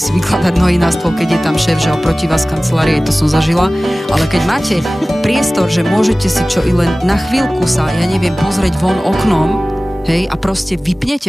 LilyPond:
<<
  \new Staff \with { instrumentName = "Steel-string acoustic guitar" } { \time 4/4 \key g \major \tempo 4 = 238 b'8 b'4 r8 d''4. fis''8~ | fis''8 e''8 d''8 c''8 d''8 fis''4 d''8 | d''2 c''8 b'8 e''4 | d''2 g'2 |
d''8 e''4 r8 d''2 | d''2 a'4. b'8~ | b'2. e''8 fis''8 | fis''2 e''8 d''8 e''8 fis''8 |
g''8 g''8 a''8 g''2 r8 | b''1~ | b''1 | }
  \new Staff \with { instrumentName = "Mandolin" } { \time 4/4 \key g \major r4 <b g' d'' g''>8 r4. <b g' d'' g''>8 r8 | r4 <a fis' d'' a''>8 r4. <a fis' d'' a''>8 r8 | r4 <a fis' d'' a''>8 r4. <a fis' d'' a''>8 r8 | r4 <b g' d'' g''>8 r4. <b g' d'' g''>8 r8 |
r4 <b g' d'' g''>8 r4. <b g' d'' g''>8 r8 | r4 <a fis' d'' a''>8 r4. <a fis' d'' a''>8 r8 | r4 <b g' d'' g''>8 r4. <b g' d'' g''>8 r8 | r4 <a fis' d'' a''>8 r4. <a fis' d'' a''>8 r8 |
r4 <b g' d'' g''>8 r4. <b g' d'' g''>8 r8 | <b g' d'' g''>1~ | <b g' d'' g''>1 | }
  \new Staff \with { instrumentName = "Fiddle" } { \time 4/4 \key g \major d'1 | fis'1~ | fis'2.~ fis'8 r8 | g'1~ |
g'1 | a'1 | b'2.~ b'8 r8 | r1 |
r1 | r1 | r1 | }
  \new Staff \with { instrumentName = "Five-string banjo" } { \time 4/4 \key g \major r4 <g b d'>8 r4. <g b d'>8 r8 | r4 <a d'>8 r4. <a d'>8 r8 | r4 <a d'>8 r4. <a d'>8 r8 | r4 <g b d'>8 r4. <g b d'>8 r8 |
r4 <g b d'>8 r4. <g b d'>8 r8 | r4 <a d'>8 r4. <a d'>8 r8 | r4 <g b d'>8 r4. <g b d'>8 r8 | a8 d'8 d'8 d'8 d'8 d'8 d'8 a8 |
g8 d'8 g8 d'8 g8 b8 d'8 d8 | <g b d' g'>1~ | <g b d' g'>1 | }
  \new Staff \with { instrumentName = "Steel-string acoustic guitar" } { \clef bass \time 4/4 \key g \major << { r4 <d g b g'>4 r4 <d g b g'>4 | r4 <d a d' fis'>4 r4 <d a d' fis'>4 | r4 <d a d' fis'>4 r4 <d a d' fis'>4 | r4 <d g b g'>4 r4 <d g b g'>4 |
r4 <d g b g'>4 r4 <d g b g'>4 | r4 <d a d' fis'>4 r4 <d a d' fis'>8 <d' fis'>8 | r4 <d g b g'>4 r2 | r4 <d a d' fis'>8 <d' fis'>8 r2 |
r4 <d g b g'>4 r4 <d g b g'>4 | <g, b, d g b g'>1~ | <g, b, d g b g'>1 | } \\ { g,2 d2 | d2 a,2 | d2 a,2 | g,2 d2 |
g,2 d2 | d2 a,2 | g,2 b,4 c4 | d2 b,4 a,4 |
g,2 d2 | r1 | r1 | } >> }
  \new Staff \with { instrumentName = "Upright bass" } { \clef bass \time 4/4 \key g \major g,,2 d,2 | d,2 a,,2 | d,4 c,4 b,,4 a,,4 | g,,2 d,2 |
g,,2 d,2 | d,2 a,,2 | g,,2 b,,4 c,4 | d,4 c,4 b,,4 a,,4 |
g,,2 d,2 | g,,1~ | g,,1 | }
>>